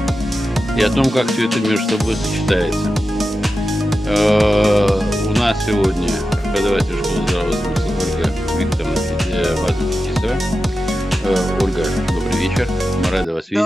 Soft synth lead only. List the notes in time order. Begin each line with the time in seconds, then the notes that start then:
Already playing: C#4
0.56 A#3
1.04 A#3
2.00 D#4
2.72 D#4
3.44 D#4
4.40 F#4
4.88 G#4
5.84 G#4
6.56 G#4
7.28 A#4
8.24 A#4
8.72 C#5
9.68 F#4
10.40 F#4
11.12 F#4
12.08 A#4
12.56 A#4